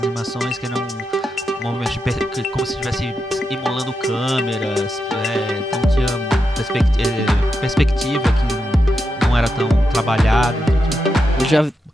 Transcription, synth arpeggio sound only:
X:1
M:4/4
L:1/16
Q:"Swing 16ths" 1/4=124
K:Cm
V:1 name="Synth arpeggio sound"
G z2 G z2 G z2 G z2 G z2 G | z2 G z2 G z2 G z2 G z2 G z | z G z2 G z2 G z2 B z G G z2 | z G z2 G z2 G z2 G z2 G z2 |
G z2 G z2 G z2 G z2 G z2 G | z2 G z2 G z2 G z2 G z2 G z |]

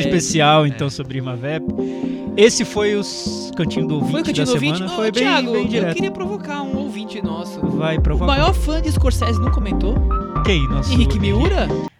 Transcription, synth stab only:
X:1
M:4/4
L:1/16
Q:"Swing 16ths" 1/4=121
K:Gdor
V:1 name="Synth stab"
[F,B,CDG]12- [F,B,CDG]2 [F,B,CDG]2 | [F,B,CDG]12- [F,B,CDG]2 [F,B,C_EG]2 | [F,B,C_EG]12- [F,B,CEG]2 [F,A,CDG]2 | [F,A,CDG]12- [F,A,CDG] [F,A,CDG] [F,A,CDG]2 |
[F,B,CDG]12- [F,B,CDG]2 [F,B,CDG]2 | [F,B,CDG]12- [F,B,CDG]2 [F,B,C_EG]2 |]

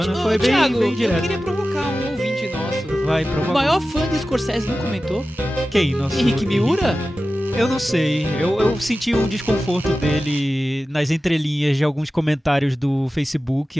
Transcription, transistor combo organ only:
X:1
M:4/4
L:1/8
Q:1/4=168
K:Cm
V:1 name="Transistor combo organ"
z2 [CFA] z3 [CFA] z | z2 [=B,DG] z3 [B,DG] z | z2 [CEG] z3 [CEG] z | z2 [CEF] z3 [CEG] z |
z2 [CFA] z3 [CFA] z | z2 [=B,DG] z3 [B,DG] z | [CEG] z2 [CEG] z [CEG] z [CEG] | [CEG] z6 z |]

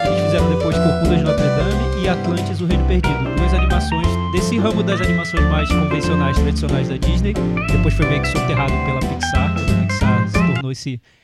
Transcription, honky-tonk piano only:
X:1
M:4/4
L:1/8
Q:"Swing" 1/4=181
K:C
V:1 name="Honky-tonk piano"
z6 [B,DFGB]2 | z4 z [B,CEGB] z2 | [CDEGB] z2 [CDEGd]3 z2 | [CEFAc] z2 [CEFAd]3 z2 |
z3 [CDFAc]3 z2 | [CDFGA] z3 [CDFGA] z3 | [CDEGB]4- [CDEGB] z3 | z6 [CFG_Ac]2 |]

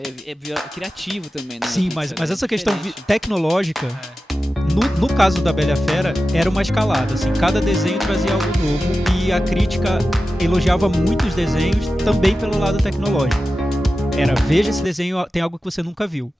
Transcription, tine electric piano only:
X:1
M:4/4
L:1/16
Q:1/4=113
K:Fm
V:1 name="Tine electric piano"
z16 | z16 | z2 [A,DFd]4 [A,DFd]4 [A,DFd]4 [A,DFd]2 | z2 [A,CEc]4 [A,CEc]4 [A,CEc]3 [A,CEc] [A,CEc] z |
z2 [A,FGc]4 [A,FGc]4 [A,FGc]4 [A,FGc]2 | z2 [B,EGe]4 [B,EGe]4 [B,EGe]4 [B,EGe]2 | z2 [A,DFd]4 [A,DFd]4 [A,DFd]4 [A,DFd]2 |]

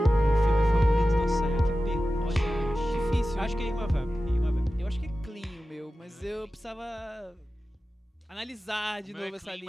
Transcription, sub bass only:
X:1
M:4/4
L:1/8
Q:"Swing 16ths" 1/4=78
K:Ebmix
V:1 name="Sub bass" clef=bass
A,,,3 E,,,2 E,,,3 | E,,,3 B,,,2 A,,, z2 | E,,,3 B,,,2 E,,2 A,,, |]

